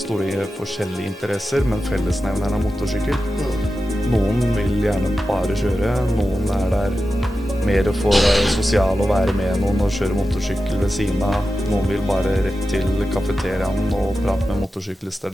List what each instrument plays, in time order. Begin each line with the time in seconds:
Already playing: felt piano G#3 C#4 F4 G#4, ambient pad A#3 F4 A#4 C#5
0.05 felt piano C#4, kick, shaker
0.18 felt piano F4, shaker
0.30 felt piano G#3, shaker
0.43 felt piano G#3, shaker
0.56 felt piano C#4, kick, shaker
0.69 felt piano G#4, shaker
0.82 felt piano C#4, shaker
0.95 felt piano F4, shaker
1.08 felt piano G#3, kick, shaker
1.21 felt piano G#3, shaker
1.33 felt piano C#4, shaker
1.46 felt piano G#4, shaker
1.59 sub bass G#1, felt piano G#3, ambient pad G#3 D#4 F#4 C5, kick, shaker
1.72 felt piano C4, shaker
1.84 felt piano C4, shaker
1.97 felt piano D#4, shaker
2.10 felt piano D#5, kick, shaker
2.23 felt piano C4, shaker
2.36 felt piano G#3, shaker
2.49 felt piano C4, shaker
2.61 felt piano C4, kick, shaker
2.74 felt piano D#4, shaker
2.87 felt piano D#5, shaker
3.00 felt piano C4, shaker
3.13 felt piano G#3, kick, clap, shaker
3.26 felt piano C4, shaker
3.38 felt piano C4, shaker
3.51 felt piano D#4, shaker
3.64 felt piano D#5, kick, shaker
3.76 felt piano C4, shaker
3.89 felt piano G#3, shaker
4.02 felt piano C4, shaker
4.15 felt piano C4, kick, shaker
4.28 felt piano D#4, shaker
4.41 felt piano D#5, shaker
4.54 felt piano C4, shaker
4.66 felt piano G#3, kick, shaker
4.80 felt piano C4, shaker
4.92 felt piano C4, shaker
5.05 felt piano D#4, shaker
5.18 felt piano D#5, kick, clap, shaker
5.31 felt piano C4, shaker
5.44 felt piano G#3, shaker
5.57 felt piano C4, shaker
5.69 sub bass A#1, ambient pad A#3 F4 G#4 C#5, felt piano A#3, kick, shaker
5.82 felt piano C#4, shaker
5.95 felt piano C#5, shaker
6.08 felt piano A#3, shaker
6.20 felt piano G#3, kick, shaker
6.34 felt piano A#3, shaker
6.47 felt piano A#3, shaker
6.59 felt piano C#4, shaker
6.72 felt piano C#5, kick, shaker
6.84 felt piano A#3, shaker
6.97 felt piano G#3, shaker
7.10 felt piano A#3, shaker
7.23 felt piano A#3, kick, clap, shaker
7.36 felt piano C#4, shaker
7.49 felt piano C#5, shaker
7.62 felt piano A#3, shaker
7.75 felt piano G#3, kick, shaker
7.87 felt piano A#3, shaker
8.00 felt piano A#3, shaker
8.13 felt piano C#4, shaker
8.25 felt piano C#5, kick, shaker
8.38 felt piano A#3, shaker
8.51 felt piano G#3, shaker
8.63 felt piano A#3, shaker
8.77 felt piano A#3, kick, shaker
8.90 felt piano C#4, shaker
9.03 felt piano C#5, shaker
9.15 felt piano A#3, shaker
9.28 felt piano G#3, kick, clap, shaker
9.41 felt piano A#3, shaker
9.54 felt piano A#3, shaker
9.67 felt piano C#4, shaker
9.79 sub bass G#1, ambient pad G#3 D#4 F#4 C5, felt piano D#5, kick, shaker
9.92 felt piano C4, shaker
10.05 felt piano G#3, shaker
10.18 felt piano C4, shaker
10.31 felt piano C4, kick, shaker
10.44 felt piano D#5, shaker
10.56 felt piano D#5, shaker
10.69 felt piano C4, shaker
10.82 felt piano G#3, kick, shaker
10.95 felt piano C4, shaker
11.07 felt piano C4, shaker
11.20 felt piano D#5, shaker
11.33 felt piano D#5, kick, clap, shaker
11.46 felt piano C4, shaker
11.59 felt piano G#3, shaker
11.72 felt piano C4, shaker
11.84 felt piano C4, kick, shaker
11.97 felt piano D#5, shaker
12.10 felt piano D#5, shaker
12.23 felt piano C4, shaker
12.36 felt piano G#3, kick, shaker
12.49 felt piano C4, shaker
12.62 felt piano C4, shaker
12.75 felt piano D#5, shaker
12.87 felt piano D#5, kick, shaker
13.00 felt piano C4, shaker
13.13 felt piano G#3, shaker
13.26 felt piano C4, shaker
13.38 felt piano C4, kick, clap, shaker
13.52 felt piano D#5, shaker
13.65 felt piano D#5, shaker
13.77 felt piano C4, shaker
13.89 sub bass A#1, felt piano G#3, ambient pad A#3 F4 G#4 C#5, kick, shaker
14.02 felt piano A#3, shaker
14.15 felt piano A#3, shaker
14.28 felt piano C#5, shaker
14.41 felt piano C#5, kick, shaker
14.54 felt piano A#3, shaker